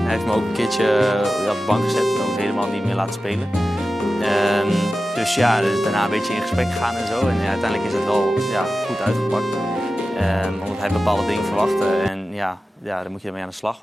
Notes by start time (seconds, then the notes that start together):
Already playing: F2 D#3 G#3 C4 F4 G4
0.09 F4 A#4, low bongo, short guiro, maracas
0.32 C3 F3 G#3 C4 G4, high bongo, long guiro, maracas
0.55 F3 G#3 C4 G4 C5
0.78 F3 G#3 C4 G4, high bongo, short guiro, maracas
1.01 C3 C4 C5, high bongo, short guiro, maracas
1.24 D#5, muted nylon-string guitar stroke, high bongo, long guiro, maracas
1.47 F4 C#5, high bongo, maracas
1.70 A#2 F3 G#3 C4 G4 C5, high bongo, low bongo, short guiro, maracas
1.93 F3 G#3 C4 G4 C5, high bongo, short guiro, maracas
2.16 F3 A#3 C4 C#4 F4 C5, high bongo, long guiro, maracas
2.39 A#3 C#4 F4 A#4 C5, maracas
2.62 A#3 C#4 F4 C5, high bongo, short guiro, maracas
2.85 A#2, high bongo, short guiro, maracas
3.08 A#4, muted nylon-string guitar stroke, high bongo, long guiro, maracas
3.30 G2 C4, high bongo, maracas
3.54 F2 A#3 C#4 F4 G#4 C5, high bongo, low bongo, short guiro, maracas
3.77 A#3 C#4 F4 A#4 C5, high bongo, short guiro, maracas
4.00 C3 F3 G#3 C4 G4, high bongo, long guiro, maracas
4.23 F3 G#3 C4 G4 C5, maracas
4.45 F3 G#3 C4 G4, high bongo, short guiro, maracas
4.68 F3 C4 C5, high bongo, short guiro, maracas
4.91 D#5, muted nylon-string guitar stroke, high bongo, long guiro, maracas
5.15 F4 F5, high bongo, maracas
5.38 A#2 F3 G#3 C4 G4, high bongo, low bongo, short guiro, maracas
5.60 F3 G#3 C4 G4 C#5, high bongo, short guiro, maracas
5.84 F3 A#3 C4 C#4 F4 C5, high bongo, long guiro, maracas
6.07 A#3 C#4 F4 C5
6.29 A#3 C#4 F4 C5, high bongo, short guiro, maracas
6.53 F2 F5, high bongo, short guiro, maracas
6.76 A#4, muted nylon-string guitar stroke, high bongo, long guiro, maracas
6.99 C4, high bongo, maracas
7.21 F2 A#3 C#4 F4 G4 C5, high bongo, low bongo, short guiro, maracas
7.45 A#3 C#4 F4 A#4 C5, high bongo, short guiro, maracas
7.68 C3 F3 G#3 C4 G4, high bongo, long guiro, maracas
7.91 F3 G#3 C4 G4 C5
8.14 F3 G#3 C4, high bongo, short guiro, maracas
8.37 C3 C4 C5, short guiro, maracas
8.60 D#5, muted nylon-string guitar stroke, high bongo, long guiro, maracas
8.84 F4 C#5, high bongo
9.06 A#2 F3 G#3 C4 G4 C5, high bongo, low bongo, short guiro, maracas
9.29 F3 G#3 C4 G4 C5, high bongo, short guiro, maracas
9.52 F3 A#3 C4 C#4 F4 C5, high bongo, long guiro, maracas
9.76 A#3 C#4 F4 A#4 C5
9.97 A#3 C#4 F4 C5, high bongo, short guiro, maracas
10.20 F2, high bongo, short guiro, maracas
10.43 A#4, muted nylon-string guitar stroke, high bongo, long guiro, maracas
10.66 C4, high bongo, maracas
10.89 F2 A#3 C#4 F4 G#4 C5, high bongo, low bongo, short guiro, maracas
11.12 A#3 C#4 F4 A#4 C5, high bongo, short guiro, maracas
11.35 C3 F3 G#3 C4 G4, high bongo, long guiro, maracas
11.54 C#5
11.58 F3 G#3 C4 G4 C5, maracas
11.81 F3 G#3 C4 G4, high bongo, short guiro, maracas
12.04 G#2, maracas